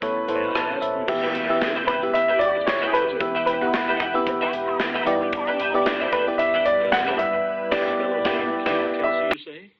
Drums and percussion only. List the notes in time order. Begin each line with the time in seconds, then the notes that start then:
0.02 kick, closed hi-hat
0.28 closed hi-hat
0.55 cross-stick, closed hi-hat
0.82 closed hi-hat
1.08 kick, crash
1.35 closed hi-hat
1.61 snare, closed hi-hat
1.88 kick, closed hi-hat
2.15 closed hi-hat
2.41 closed hi-hat
2.67 snare, closed hi-hat
2.94 closed hi-hat
3.21 kick, closed hi-hat
3.47 closed hi-hat
3.74 snare, closed hi-hat
4.00 kick, closed hi-hat
4.27 kick, closed hi-hat
4.53 closed hi-hat
4.80 snare, closed hi-hat
5.07 closed hi-hat
5.33 kick, closed hi-hat
5.60 closed hi-hat
5.86 snare, closed hi-hat
6.13 kick, closed hi-hat
6.39 closed hi-hat
6.66 closed hi-hat
6.92 snare, closed hi-hat
7.19 closed hi-hat
7.72 kick, snare, crash
8.25 kick, snare
8.66 kick, snare